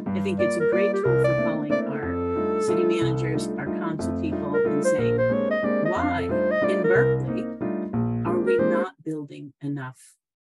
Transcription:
X:1
M:3/4
L:1/8
Q:"Swing" 1/4=183
K:Fmix
V:1 name="Clarinet"
z2 d B d G | B d2 z d A- | A6- | A4 z2 |
z3 B A c | B c _d e =d e | f A c e d B- | B z4 z |
z3 B c2 |]
V:2 name="Grand piano"
[G,,G,]2 [G,B,F] z [G,B,F] z | C,,2 [A,B,CD=E] z [A,B,CDE] z | F,,2 [G,A,DEF] z [G,A,DEF] z | C,,2 [G,A,DEF] z [G,A,DEF] z |
[F,,A,]2 [G,A,DEF] z [G,A,DEF] z | B,,,2 [_A,B,CDG] z [A,B,CDG] z | F,,2 [G,A,DEF] z [G,A,DEF] z | C,,2 [B,CE] z [G,A,DEF] z |
B,,,2 [_A,B,CDG] z [A,B,CDG] z |]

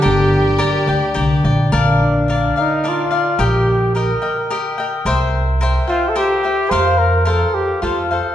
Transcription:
X:1
M:3/4
L:1/16
Q:1/4=108
K:Gm
V:1 name="Cavaquinho"
[GBdg]4 [GBdg]2 [Gdg]2 [GBdg]2 [Gdg]2 | [K:Bb] [DBdf]4 [DBdf]2 [Bdf]2 [DBdf]2 [Bdf]2 | [GBeg]4 [GBeg]2 [Beg]2 [GBeg]2 [Beg]2 | [Bc=eg]4 [Bceg]2 [ceg]2 [Bceg]2 [ceg]2 |
[FBcf]4 [FBcf]4 [FAcf]2 [Acf]2 |]
V:2 name="Trumpet"
G8 z4 | [K:Bb] z2 D4 E2 F4 | G4 B4 z4 | z6 F3/2 A/2 G4 |
c2 B2 A2 G2 F3 z |]
V:3 name="Violin section"
G8- G2 z2 | [K:Bb] z12 | z12 | z12 |
z12 |]
V:4 name="Harp" clef=bass
D,2 G,2 z2 D,2 D,2 G,2 | [K:Bb] z12 | z12 | z12 |
z12 |]
V:5 name="Upright bass" clef=bass
G,,,6 D,,2 C,,2 B,,,2 | [K:Bb] B,,,8 z4 | B,,,8 z4 | C,,8 z4 |
F,,8 F,,4 |]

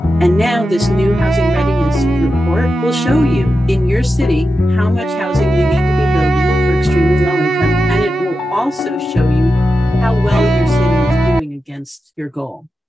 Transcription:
X:1
M:6/8
L:1/8
Q:3/8=53
K:Bm
V:1 name="String section"
z6 | z6 | z6 | z6 |
[D,Bfa]6 |]
V:2 name="Upright piano"
E,2 [EF^G]2 z [EFG] | E,2 [EFG]2 z [EFG] | F,2 [CF^A]2 z [CFA] | D,2 [CDF]2 a [CDFf] |
B,, F, B,, F, B,, F, |]
V:3 name="Cello"
^G,3 E D C | B,4 z2 | z D E F3 | F4- F z |
z3 E D E |]
V:4 name="Fingered electric bass" clef=bass
E,, z B,,, B,,,3 | E,, z B,,, B,,,3 | F,, z C,, C,,3 | D,, z A,,, z3 |
B,,,2 B,,, B,,,2 B,,, |]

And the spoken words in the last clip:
And now, this new housing readiness report will show you in your city how much housing you need to be building for extremely low income. And it will also show you how well your city is doing against your goal.